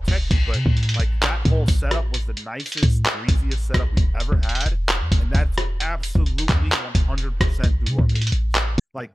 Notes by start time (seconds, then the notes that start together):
0.08 E1, kick, open hi-hat
0.31 A1, kick, closed hi-hat, crash
0.54 C3, closed hi-hat
0.66 A2, kick
0.77 closed hi-hat
0.83 closed hi-hat
0.89 closed hi-hat
0.94 closed hi-hat
1.00 A1, closed hi-hat
1.22 clap, closed hi-hat
1.45 A2, kick, closed hi-hat
1.68 A1, kick, closed hi-hat
1.91 cross-stick, closed hi-hat
2.14 closed hi-hat
2.37 closed hi-hat
2.60 closed hi-hat
2.66 closed hi-hat
2.72 closed hi-hat
2.77 closed hi-hat
2.83 A2, kick, closed hi-hat
3.06 clap, closed hi-hat
3.29 A1, kick, closed hi-hat
3.51 closed hi-hat
3.74 A1, kick, cross-stick, closed hi-hat
3.97 E1, kick, closed hi-hat
4.20 closed hi-hat
4.32 E1, kick
4.43 closed hi-hat
4.49 closed hi-hat
4.55 closed hi-hat
4.61 closed hi-hat
4.66 E1, closed hi-hat
4.89 clap, closed hi-hat
5.01 E2
5.12 E1, kick, closed hi-hat
5.35 E1, kick, closed hi-hat
5.58 cross-stick, closed hi-hat
5.80 closed hi-hat
6.03 closed hi-hat
6.15 E1, kick
6.26 closed hi-hat
6.38 closed hi-hat
6.49 E2, kick, clap, closed hi-hat
6.72 clap, closed hi-hat
6.95 E1, kick, closed hi-hat
7.18 closed hi-hat
7.41 E1, kick, cross-stick, closed hi-hat
7.64 A1, kick, closed hi-hat
7.86 C3, closed hi-hat
7.99 A2, kick
8.09 closed hi-hat
8.15 closed hi-hat
8.22 closed hi-hat
8.27 closed hi-hat
8.32 A1, closed hi-hat
8.55 clap, closed hi-hat